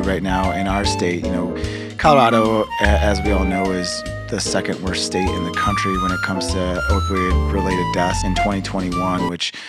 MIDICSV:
0, 0, Header, 1, 6, 480
1, 0, Start_track
1, 0, Tempo, 404585
1, 21, Time_signature, 3, 2, 24, 8
1, 11019, End_track
2, 0, Start_track
2, 0, Title_t, "Flute"
2, 0, Program_c, 0, 73
2, 356, Note_on_c, 0, 81, 93
2, 535, Note_on_c, 0, 77, 78
2, 553, Note_off_c, 0, 81, 0
2, 810, Note_off_c, 0, 77, 0
2, 817, Note_on_c, 0, 79, 88
2, 971, Note_off_c, 0, 79, 0
2, 1003, Note_on_c, 0, 81, 89
2, 1183, Note_off_c, 0, 81, 0
2, 2438, Note_on_c, 0, 87, 91
2, 2720, Note_off_c, 0, 87, 0
2, 2730, Note_on_c, 0, 86, 105
2, 2903, Note_on_c, 0, 84, 88
2, 2921, Note_off_c, 0, 86, 0
2, 3193, Note_off_c, 0, 84, 0
2, 3200, Note_on_c, 0, 82, 84
2, 3388, Note_on_c, 0, 80, 75
2, 3405, Note_off_c, 0, 82, 0
2, 3663, Note_off_c, 0, 80, 0
2, 3671, Note_on_c, 0, 78, 95
2, 3855, Note_on_c, 0, 79, 97
2, 3873, Note_off_c, 0, 78, 0
2, 4170, Note_on_c, 0, 77, 87
2, 4188, Note_off_c, 0, 79, 0
2, 4346, Note_on_c, 0, 75, 80
2, 4364, Note_off_c, 0, 77, 0
2, 5135, Note_off_c, 0, 75, 0
2, 6091, Note_on_c, 0, 80, 86
2, 6260, Note_on_c, 0, 84, 87
2, 6278, Note_off_c, 0, 80, 0
2, 6567, Note_off_c, 0, 84, 0
2, 6574, Note_on_c, 0, 87, 112
2, 6762, Note_on_c, 0, 86, 95
2, 6780, Note_off_c, 0, 87, 0
2, 7056, Note_on_c, 0, 87, 103
2, 7073, Note_off_c, 0, 86, 0
2, 7246, Note_on_c, 0, 89, 95
2, 7264, Note_off_c, 0, 87, 0
2, 7526, Note_off_c, 0, 89, 0
2, 7533, Note_on_c, 0, 81, 51
2, 7718, Note_on_c, 0, 84, 85
2, 7736, Note_off_c, 0, 81, 0
2, 8001, Note_off_c, 0, 84, 0
2, 8008, Note_on_c, 0, 89, 106
2, 8196, Note_on_c, 0, 88, 96
2, 8213, Note_off_c, 0, 89, 0
2, 8466, Note_off_c, 0, 88, 0
2, 8474, Note_on_c, 0, 86, 95
2, 8668, Note_on_c, 0, 84, 85
2, 8686, Note_off_c, 0, 86, 0
2, 8959, Note_off_c, 0, 84, 0
2, 8966, Note_on_c, 0, 81, 87
2, 9135, Note_on_c, 0, 83, 99
2, 9153, Note_off_c, 0, 81, 0
2, 9435, Note_off_c, 0, 83, 0
2, 9442, Note_on_c, 0, 82, 98
2, 9642, Note_on_c, 0, 81, 92
2, 9659, Note_off_c, 0, 82, 0
2, 9915, Note_off_c, 0, 81, 0
2, 9922, Note_on_c, 0, 77, 102
2, 10026, Note_off_c, 0, 77, 0
2, 10584, Note_on_c, 0, 86, 89
2, 10872, Note_off_c, 0, 86, 0
2, 10898, Note_on_c, 0, 83, 96
2, 11019, Note_off_c, 0, 83, 0
2, 11019, End_track
3, 0, Start_track
3, 0, Title_t, "Upright piano"
3, 0, Program_c, 1, 0
3, 971, Note_on_c, 1, 57, 59
3, 974, Note_on_c, 1, 62, 61
3, 985, Note_on_c, 1, 67, 54
3, 990, Note_on_c, 1, 72, 69
3, 1256, Note_off_c, 1, 57, 0
3, 1258, Note_off_c, 1, 62, 0
3, 1264, Note_off_c, 1, 67, 0
3, 1266, Note_off_c, 1, 72, 0
3, 1449, Note_on_c, 1, 59, 60
3, 1457, Note_on_c, 1, 64, 54
3, 1464, Note_on_c, 1, 73, 68
3, 1465, Note_on_c, 1, 69, 56
3, 1735, Note_off_c, 1, 59, 0
3, 1739, Note_off_c, 1, 64, 0
3, 1743, Note_off_c, 1, 69, 0
3, 1743, Note_off_c, 1, 73, 0
3, 1767, Note_on_c, 1, 58, 62
3, 1767, Note_on_c, 1, 63, 53
3, 1774, Note_on_c, 1, 68, 55
3, 1777, Note_on_c, 1, 72, 69
3, 2187, Note_off_c, 1, 58, 0
3, 2187, Note_off_c, 1, 63, 0
3, 2190, Note_off_c, 1, 68, 0
3, 2192, Note_off_c, 1, 72, 0
3, 3850, Note_on_c, 1, 56, 62
3, 3859, Note_on_c, 1, 62, 59
3, 3867, Note_on_c, 1, 67, 57
3, 3871, Note_on_c, 1, 70, 70
3, 4136, Note_off_c, 1, 56, 0
3, 4140, Note_off_c, 1, 62, 0
3, 4144, Note_off_c, 1, 67, 0
3, 4146, Note_off_c, 1, 70, 0
3, 5284, Note_on_c, 1, 58, 63
3, 5291, Note_on_c, 1, 63, 62
3, 5298, Note_on_c, 1, 68, 59
3, 5299, Note_on_c, 1, 72, 78
3, 5573, Note_off_c, 1, 58, 0
3, 5576, Note_off_c, 1, 63, 0
3, 5580, Note_off_c, 1, 68, 0
3, 5580, Note_off_c, 1, 72, 0
3, 5760, Note_on_c, 1, 58, 61
3, 5766, Note_on_c, 1, 63, 56
3, 5778, Note_on_c, 1, 68, 55
3, 5780, Note_on_c, 1, 72, 67
3, 6051, Note_off_c, 1, 58, 0
3, 6054, Note_off_c, 1, 63, 0
3, 6060, Note_off_c, 1, 68, 0
3, 6061, Note_off_c, 1, 72, 0
3, 6237, Note_on_c, 1, 58, 60
3, 6244, Note_on_c, 1, 63, 59
3, 6251, Note_on_c, 1, 68, 53
3, 6258, Note_on_c, 1, 72, 66
3, 6529, Note_off_c, 1, 58, 0
3, 6533, Note_off_c, 1, 63, 0
3, 6536, Note_off_c, 1, 68, 0
3, 6540, Note_off_c, 1, 72, 0
3, 7512, Note_on_c, 1, 60, 67
3, 7518, Note_on_c, 1, 65, 61
3, 7525, Note_on_c, 1, 71, 62
3, 7531, Note_on_c, 1, 76, 70
3, 7674, Note_off_c, 1, 60, 0
3, 7676, Note_off_c, 1, 65, 0
3, 7680, Note_off_c, 1, 71, 0
3, 7683, Note_off_c, 1, 76, 0
3, 8662, Note_on_c, 1, 57, 59
3, 8665, Note_on_c, 1, 62, 55
3, 8668, Note_on_c, 1, 67, 57
3, 8676, Note_on_c, 1, 72, 68
3, 9391, Note_off_c, 1, 57, 0
3, 9392, Note_off_c, 1, 62, 0
3, 9394, Note_off_c, 1, 67, 0
3, 9398, Note_off_c, 1, 72, 0
3, 10890, Note_on_c, 1, 57, 73
3, 10895, Note_on_c, 1, 62, 68
3, 10905, Note_on_c, 1, 67, 63
3, 10914, Note_on_c, 1, 72, 76
3, 11019, Note_off_c, 1, 57, 0
3, 11019, Note_off_c, 1, 62, 0
3, 11019, Note_off_c, 1, 67, 0
3, 11019, Note_off_c, 1, 72, 0
3, 11019, End_track
4, 0, Start_track
4, 0, Title_t, "Upright bass"
4, 0, Program_c, 2, 32
4, 16, Note_on_c, 2, 38, 80
4, 484, Note_off_c, 2, 38, 0
4, 499, Note_on_c, 2, 41, 86
4, 790, Note_off_c, 2, 41, 0
4, 987, Note_on_c, 2, 43, 84
4, 1446, Note_off_c, 2, 43, 0
4, 1454, Note_on_c, 2, 39, 79
4, 1919, Note_off_c, 2, 39, 0
4, 1926, Note_on_c, 2, 44, 88
4, 2393, Note_off_c, 2, 44, 0
4, 2400, Note_on_c, 2, 46, 89
4, 2871, Note_off_c, 2, 46, 0
4, 2879, Note_on_c, 2, 34, 81
4, 3179, Note_off_c, 2, 34, 0
4, 3369, Note_on_c, 2, 38, 92
4, 3830, Note_off_c, 2, 38, 0
4, 3837, Note_on_c, 2, 36, 91
4, 4135, Note_off_c, 2, 36, 0
4, 4322, Note_on_c, 2, 34, 83
4, 4797, Note_off_c, 2, 34, 0
4, 4817, Note_on_c, 2, 32, 92
4, 5277, Note_off_c, 2, 32, 0
4, 5284, Note_on_c, 2, 34, 89
4, 5751, Note_off_c, 2, 34, 0
4, 5758, Note_on_c, 2, 41, 80
4, 6218, Note_off_c, 2, 41, 0
4, 6225, Note_on_c, 2, 41, 89
4, 6708, Note_off_c, 2, 41, 0
4, 6720, Note_on_c, 2, 44, 90
4, 7196, Note_off_c, 2, 44, 0
4, 7205, Note_on_c, 2, 43, 74
4, 7678, Note_off_c, 2, 43, 0
4, 7688, Note_on_c, 2, 41, 90
4, 7849, Note_off_c, 2, 41, 0
4, 7849, Note_on_c, 2, 38, 56
4, 8001, Note_off_c, 2, 38, 0
4, 8008, Note_on_c, 2, 36, 64
4, 8157, Note_off_c, 2, 36, 0
4, 8164, Note_on_c, 2, 40, 97
4, 8637, Note_off_c, 2, 40, 0
4, 8648, Note_on_c, 2, 38, 86
4, 9114, Note_off_c, 2, 38, 0
4, 9121, Note_on_c, 2, 33, 95
4, 9596, Note_off_c, 2, 33, 0
4, 9614, Note_on_c, 2, 29, 86
4, 10083, Note_off_c, 2, 29, 0
4, 10095, Note_on_c, 2, 31, 85
4, 10564, Note_off_c, 2, 31, 0
4, 10569, Note_on_c, 2, 33, 90
4, 11019, Note_off_c, 2, 33, 0
4, 11019, End_track
5, 0, Start_track
5, 0, Title_t, "Muted upright bass strokes"
5, 813, Note_on_c, 9, 29, 38
5, 931, Note_off_c, 9, 29, 0
5, 3201, Note_on_c, 9, 29, 34
5, 3320, Note_off_c, 9, 29, 0
5, 11019, End_track
6, 0, Start_track
6, 0, Title_t, "Drums"
6, 38, Note_on_c, 9, 38, 37
6, 39, Note_on_c, 9, 51, 55
6, 156, Note_off_c, 9, 38, 0
6, 158, Note_off_c, 9, 51, 0
6, 345, Note_on_c, 9, 36, 54
6, 464, Note_off_c, 9, 36, 0
6, 514, Note_on_c, 9, 44, 51
6, 514, Note_on_c, 9, 51, 62
6, 633, Note_off_c, 9, 44, 0
6, 633, Note_off_c, 9, 51, 0
6, 819, Note_on_c, 9, 36, 60
6, 938, Note_off_c, 9, 36, 0
6, 996, Note_on_c, 9, 51, 52
6, 1115, Note_off_c, 9, 51, 0
6, 1311, Note_on_c, 9, 51, 45
6, 1430, Note_off_c, 9, 51, 0
6, 1474, Note_on_c, 9, 51, 58
6, 1592, Note_off_c, 9, 51, 0
6, 1945, Note_on_c, 9, 44, 49
6, 1945, Note_on_c, 9, 51, 72
6, 2064, Note_off_c, 9, 44, 0
6, 2064, Note_off_c, 9, 51, 0
6, 2255, Note_on_c, 9, 51, 46
6, 2373, Note_off_c, 9, 51, 0
6, 2427, Note_on_c, 9, 44, 50
6, 2427, Note_on_c, 9, 51, 61
6, 2546, Note_off_c, 9, 44, 0
6, 2546, Note_off_c, 9, 51, 0
6, 2908, Note_on_c, 9, 51, 63
6, 3027, Note_off_c, 9, 51, 0
6, 3375, Note_on_c, 9, 44, 58
6, 3375, Note_on_c, 9, 51, 66
6, 3494, Note_off_c, 9, 44, 0
6, 3494, Note_off_c, 9, 51, 0
6, 3859, Note_on_c, 9, 51, 57
6, 3978, Note_off_c, 9, 51, 0
6, 4330, Note_on_c, 9, 51, 65
6, 4448, Note_off_c, 9, 51, 0
6, 4645, Note_on_c, 9, 51, 42
6, 4764, Note_off_c, 9, 51, 0
6, 4813, Note_on_c, 9, 44, 51
6, 4813, Note_on_c, 9, 51, 66
6, 4932, Note_off_c, 9, 44, 0
6, 4932, Note_off_c, 9, 51, 0
6, 5292, Note_on_c, 9, 44, 57
6, 5292, Note_on_c, 9, 51, 59
6, 5410, Note_off_c, 9, 44, 0
6, 5410, Note_off_c, 9, 51, 0
6, 5603, Note_on_c, 9, 38, 40
6, 5604, Note_on_c, 9, 51, 45
6, 5721, Note_off_c, 9, 38, 0
6, 5722, Note_off_c, 9, 51, 0
6, 5775, Note_on_c, 9, 51, 60
6, 5894, Note_off_c, 9, 51, 0
6, 6251, Note_on_c, 9, 44, 51
6, 6251, Note_on_c, 9, 51, 68
6, 6370, Note_off_c, 9, 44, 0
6, 6370, Note_off_c, 9, 51, 0
6, 6567, Note_on_c, 9, 51, 70
6, 6686, Note_off_c, 9, 51, 0
6, 7049, Note_on_c, 9, 36, 49
6, 7168, Note_off_c, 9, 36, 0
6, 7224, Note_on_c, 9, 51, 69
6, 7343, Note_off_c, 9, 51, 0
6, 7693, Note_on_c, 9, 44, 57
6, 7693, Note_on_c, 9, 51, 68
6, 7811, Note_off_c, 9, 44, 0
6, 7811, Note_off_c, 9, 51, 0
6, 8011, Note_on_c, 9, 51, 46
6, 8130, Note_off_c, 9, 51, 0
6, 8180, Note_on_c, 9, 44, 57
6, 8180, Note_on_c, 9, 51, 68
6, 8299, Note_off_c, 9, 44, 0
6, 8299, Note_off_c, 9, 51, 0
6, 8501, Note_on_c, 9, 51, 46
6, 8619, Note_off_c, 9, 51, 0
6, 8664, Note_on_c, 9, 51, 65
6, 8782, Note_off_c, 9, 51, 0
6, 9141, Note_on_c, 9, 44, 60
6, 9141, Note_on_c, 9, 51, 65
6, 9260, Note_off_c, 9, 44, 0
6, 9260, Note_off_c, 9, 51, 0
6, 9619, Note_on_c, 9, 51, 61
6, 9737, Note_off_c, 9, 51, 0
6, 9937, Note_on_c, 9, 38, 46
6, 10055, Note_off_c, 9, 38, 0
6, 10099, Note_on_c, 9, 51, 59
6, 10218, Note_off_c, 9, 51, 0
6, 10250, Note_on_c, 9, 38, 29
6, 10369, Note_off_c, 9, 38, 0
6, 10418, Note_on_c, 9, 38, 48
6, 10537, Note_off_c, 9, 38, 0
6, 10580, Note_on_c, 9, 44, 50
6, 10580, Note_on_c, 9, 51, 72
6, 10699, Note_off_c, 9, 44, 0
6, 10699, Note_off_c, 9, 51, 0
6, 10888, Note_on_c, 9, 38, 40
6, 10889, Note_on_c, 9, 51, 43
6, 11007, Note_off_c, 9, 38, 0
6, 11008, Note_off_c, 9, 51, 0
6, 11019, End_track
0, 0, End_of_file